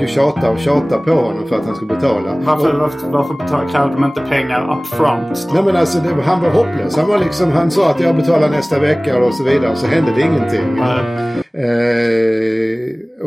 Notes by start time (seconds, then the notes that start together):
0.00 A#2 G3 A#3 D#4
0.18 A#5
0.36 E2 G5
0.55 A#4
0.74 E3 G3 A#3 C#4
0.93 C#6
1.12 E3 G5
1.31 A#4
1.51 E3 G3 A#3 C#4
1.70 C#6
1.89 F2 D#5
2.08 A4
2.28 C3 F3 A3 D#4
2.46 C6
2.65 C2 D#5
2.83 A4
3.02 C3 F3 A3 D#4
3.21 C6
3.40 F2 D#5
3.59 A4
3.78 C3 F3 A3 D#4
3.97 C6
4.17 C2 D#5
4.36 A4
4.55 C3 F3 A3 D#4
4.72 C6
4.91 A#2 D5
5.11 F4
5.30 F3 A#3 D4
5.48 A#5
5.68 F2 D5
5.87 F4
6.06 F#1 F#2 F3
6.25 A#5
6.43 G2 D5
6.63 F4
6.82 D3 F3 B3 D4
7.01 B5
7.19 D2 D5
7.39 F4
7.56 D3 F3 B3 D4
7.75 B5
7.95 C3 C5
8.14 E4
8.34 E3 G3 A#3 C4
8.53 A#5
8.71 G2 C5
8.91 E4
9.09 E3 G3 A#3 C4
9.28 A#5
9.47 F2 A3 D#5
9.66 F4
9.84 A2 C3 C4
10.03 A5
10.21 G2 A#3 D#5
10.40 F4
10.58 A2 C3 C4
10.78 A5
10.96 A#2 D5
11.16 F4
11.34 F3 A#3 D4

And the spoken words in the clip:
ju tjata och tjata på honom för att han skulle betala. Varför, varför, varför betal, krävde de inte pengar up front då? Nej men alltså det, han var hopplös. Han var liksom, han sa att jag betalar nästa vecka och så vidare och så hände det ingenting. Nej. Eh,